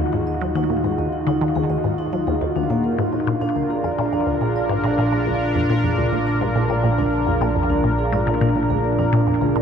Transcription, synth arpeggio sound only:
0.13 G#2
0.41 F#3
0.55 D#2
0.70 A#2
0.84 G#2
0.98 D#2
1.27 D3
1.41 D#3
1.56 D#2
1.70 D#2
1.84 G#2
2.13 F#3
2.27 D#2
2.41 D#2
2.56 D#2
2.70 A#2
2.98 G#2
3.13 A#2
3.27 A#2
3.41 A#2
3.56 D2
3.84 F2
3.98 A#2
4.13 F2
4.27 D2
4.41 A#2
4.69 G#2
4.84 A#2
4.98 A#2
5.12 A#2
5.27 D2
5.55 F2
5.70 A#2
5.84 F2
5.98 D2
6.12 A#2
6.41 G#2
6.55 A#2
6.70 A#2
6.84 A#2
6.98 D2
7.27 F2
7.41 A#2
7.55 F2
7.70 D2
7.84 A#2
8.12 G#2
8.27 A#2
8.41 A#2
8.56 A#2
8.70 D2
8.99 F2
9.13 A#2
9.27 F2
9.41 D2
9.55 A#2

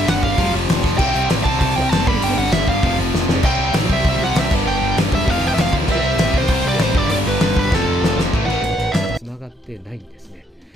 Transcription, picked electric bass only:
0.07 G1
0.23 G1
0.38 F1
0.54 F1
0.69 F1
0.84 F1
0.99 C2
1.15 C2
1.30 A1
1.46 C2
1.61 C2
1.77 C2
1.92 F#1
2.07 G1
2.22 G1
2.38 G1
2.52 G1
2.67 G1
2.83 F1
2.99 F1
3.14 F1
3.28 F1
3.43 C2
3.59 C2
3.73 A1
3.90 C2
4.04 C2
4.19 C2
4.35 C2
4.51 G1
4.65 G1
4.82 G1
4.97 G1
5.11 E1
5.27 F1
5.40 F1
5.56 F1
5.72 D2
5.88 C2
6.02 C2
6.16 A1
6.33 C2
6.49 C2
6.64 C2
6.79 A1
6.94 G1
7.09 G1
7.26 G1
7.41 G1
7.56 G1
7.72 F1
7.87 F1
8.01 F1
8.16 F1
8.34 A1
8.47 A1
8.62 A1
8.78 A1
8.94 G2
9.09 A1

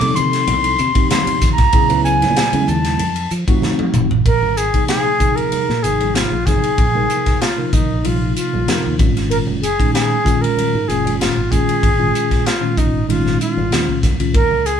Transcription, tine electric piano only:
0.00 C3 F3 A#3 D#4 A4
0.94 C3 F3 A#3 D#4 G4
1.72 C#3 F#3 B3 E4 G#4
1.89 C#3 F#3 B3 E4 B4
2.52 C#3 F#3 G#3 B3 E4
3.47 F3 A3 C4 D#4 F#4
4.73 C3 F3 A#3 D#4 G#4
5.18 C3 F3 A#3 D#4 G#4
5.83 C3 F3 A#3 D#4 G#4
6.47 C3 F3 A#3 D#4 G#4
6.94 C3 F3 A#3 D#4 A#4
7.57 C3 F3 A#3 D#4 A#4
8.04 C3 F3 A#3 D#4 F4
8.67 C3 F3 A#3 D#4 A#4
8.98 A#2 D#3 G#3 C#4 F4
9.79 A#2 D#3 G#3 C#4 D#4
10.24 A#2 D#3 G#3 C#4 F4
10.86 A#2 D#3 G#3 C#4 F4
11.50 A#2 D#3 G#3 C#4 F4
11.98 A#2 D#3 G#3 C#4 F4
12.60 A#2 D#3 G#3 C#4 F4
13.07 A#2 D#3 G#3 C#4 D#4
13.70 A#2 D#3 G#3 C#4 F4
14.19 A#2 D#3 G#3 C#4 F4

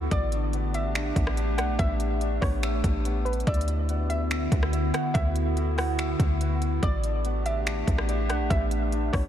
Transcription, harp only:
Already playing: B3 E4 E5
0.11 D5
0.33 D4
0.54 B3
0.74 D5
0.95 D4
1.16 B3
1.37 D5
1.58 D4
1.79 B3
2.22 D4
2.43 B3
2.63 E5
2.85 D4
3.05 B3
3.47 E5
3.69 E4
3.89 B3
4.10 E5
4.31 E4
4.52 B3
4.73 E5
4.93 E4
5.14 B3
5.57 E4
5.78 B3
5.99 E5
6.20 E4
6.41 B3
6.83 D5
7.04 D4
7.25 B3
7.46 D5
7.67 D4
7.87 B3
8.09 D5
8.30 D4
8.50 B3
8.93 D4
9.14 B3

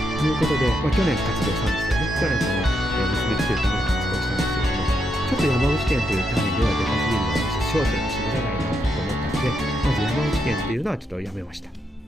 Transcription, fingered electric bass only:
Already playing: A2
0.17 D2
0.43 D2
0.68 D2
0.92 A1
1.18 A1
1.43 A1
1.91 A1
2.15 C#2
2.41 A1
2.65 B1
2.90 B1
3.15 B1
3.40 B1
3.89 F#2
4.14 B1
4.39 B1
4.63 E1
4.88 F#1
5.13 F#1
5.37 F#1
5.87 F#1
6.11 A1
6.36 E2
6.62 D2
6.86 D2
7.12 D2
7.36 G#1
7.85 A1
8.11 A1
8.36 A1
8.60 E2
8.84 D2
9.09 D2
9.34 D2
9.59 D2
9.83 D2
10.08 D2
10.33 D2
10.59 A1

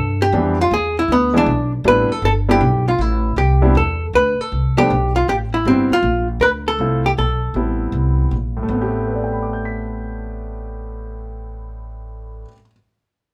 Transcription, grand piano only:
0.33 E3 G3 B3 C4 D4
1.33 E3 G#3 B3 D4 E4
1.85 G3 B3 C4 D4 E4
2.49 G3 B3 C4 D4 E4
3.62 G3 B3 C4 D4 E4
4.77 F3 A3 B3 D4
5.66 G3 B3 C4 E4
6.80 A3 C4 E4 F4
7.56 G3 B3 C4 E4
8.57 A2
8.63 A3
8.69 B3
8.75 C4
8.82 G4
9.08 B4
9.15 D5
9.24 G5
9.32 B5
9.43 D6
9.53 G6
9.65 B6

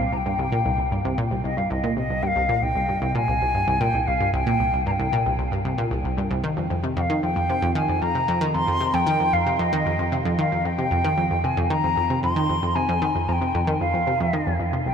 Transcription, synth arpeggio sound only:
0.00 C2
0.12 C2
0.26 G2
0.39 C2
0.52 A#2
0.65 C2
0.78 C2
0.92 G2
1.05 C2
1.18 A#2
1.31 C2
1.44 C2
1.57 G2
1.71 C2
1.84 A#2
1.97 C2
2.10 C2
2.23 G2
2.36 C2
2.49 A#2
2.62 C2
2.76 C2
2.89 G2
3.02 C2
3.15 A#2
3.28 C2
3.41 C2
3.54 G2
3.68 C2
3.81 A#2
3.94 C2
4.07 C2
4.21 G2
4.33 C2
4.47 A#2
4.60 C2
4.73 C2
4.86 G2
4.99 C2
5.13 A#2
5.26 C2
5.39 C2
5.52 G2
5.65 C2
5.78 A#2
5.91 C2
6.05 C2
6.17 G2
6.30 C2
6.44 D#3
6.57 F2
6.70 F2
6.84 C3
6.97 F2
7.10 D#3
7.23 F2
7.36 F2
7.49 C3
7.62 F2
7.75 D#3
7.89 F2
8.02 F2
8.15 C3
8.28 F2
8.41 D#3
8.54 F2
8.67 F2
8.80 C3
8.94 F2
9.07 D#3
9.20 F2
9.33 F2
9.46 C3
9.59 F2
9.73 D#3
9.86 F2
9.99 F2
10.12 C3
10.25 F2
10.39 D#3
10.52 F2
10.65 F2
10.78 C3
10.91 F2
11.04 D#3
11.18 F2
11.31 F2
11.44 C3
11.57 F2
11.70 D#3
11.84 F2
11.97 F2
12.10 C3
12.23 F2
12.36 D#3
12.49 F2
12.63 F2
12.76 C3
12.89 F2
13.02 D#3
13.15 F2
13.28 F2
13.41 C3
13.55 F2
13.67 D#3
13.81 F2
13.94 F2
14.07 C3
14.20 F2
14.33 D#3
14.47 F2
14.60 F2
14.73 C3
14.86 C2

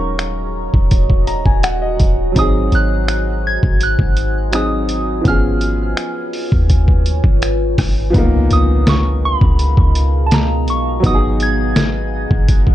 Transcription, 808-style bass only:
Already playing: D#1
0.74 D#1
1.46 D#1
2.00 D#1
2.36 G#1
2.72 G#1
3.63 G#1
3.99 G#1
5.25 G#1
6.52 D#2
7.24 G#1
7.78 G#1
8.14 C#2
8.51 C#2
9.41 C#2
9.77 C#2
10.68 B1
11.04 G#1
12.31 G#1

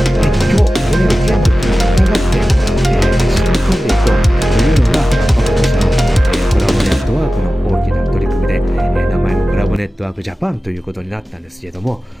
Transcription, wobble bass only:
Already playing: F1
0.76 F1
1.28 G1
2.32 F1
2.50 F1
3.11 E1
5.12 F1
5.29 F1
5.90 E1
6.51 D#1
6.86 C2

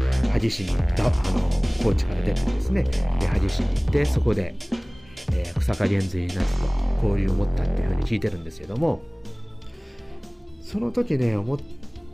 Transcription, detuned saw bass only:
Already playing: C2
0.23 G#1
0.68 F1
0.79 F1
1.24 F1
1.80 D#1
1.92 F1
2.47 G#1
2.64 C2
2.92 F1
3.32 F1
3.88 C2
6.40 F1

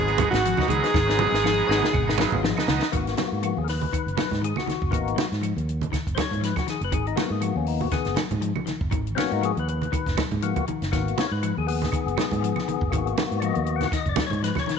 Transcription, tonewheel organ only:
Already playing: F#3 B3 D#4
0.57 F#3 B3 D#4
0.83 F#3 B3 D#4
1.06 F#3 B3 C#4
1.67 F#3 B3 D#4 G#5
1.93 F#5
2.18 F5
2.31 F#3 B3 F4
2.43 D#5
2.69 D#5
2.92 A#3 B3 F#4
3.45 F#4
3.58 G#4
3.64 A#4
3.69 B4
4.44 G#4
4.58 F#4
4.91 A#3 B3 D#4 F#4
6.15 C5
6.20 C#5
6.45 B4
6.58 F#4
6.70 G#4
6.84 B4
6.94 G#4
7.07 D#4
7.16 A#3 B3 F#4
7.32 G#4
7.43 F#4
7.57 C#4
7.68 D#4
7.81 F#4
7.92 B3 G#4
9.15 A#3 B3 C4 F#4
9.20 C#4
9.33 D#4
9.45 G#4
9.59 B4
9.69 B4
10.43 A#3 B3 F#4
10.92 A#3 B3 F#4
11.20 C#5
11.27 A#4
11.32 B4
11.58 G#4
11.67 B3 G#4
12.90 A#3 B3 F#4
13.40 D5
13.45 D#5
13.65 A#3 B3 F#4
13.76 F#5
13.94 D#5
14.09 D5
14.26 C#5
14.44 B4
14.59 C#5

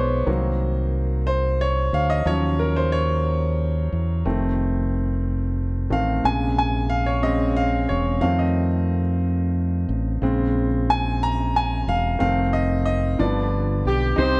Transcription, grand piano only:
Already playing: B2 F3 G#3 B4 C5 C#5 D5
0.27 D#3 F#3 A#3
1.27 C5
1.61 C#5
1.94 F5
2.10 D#5
2.25 F3 F#3 C#4 C#5
2.59 A#4
2.76 C5
2.92 C#5
4.26 D#3 A3 C4
5.90 D#3 A3 C4 F5
6.24 C3 C#3 G#3 G#5
6.58 G#5
6.90 F5
7.06 C#5
7.22 C#3 G#3 C4 D#5
7.57 F5
7.89 C#5
8.21 D#3 A3 C4 F5
8.39 D#5
10.22 C#3 G#3 C4
10.90 G#5
11.23 A#5
11.56 G#5
11.89 F5
12.19 D#3 A3 C4 F5
12.53 D#5
12.85 D#5
13.19 D3 F3 B3 D5
14.16 C3 D#4 G4 C5

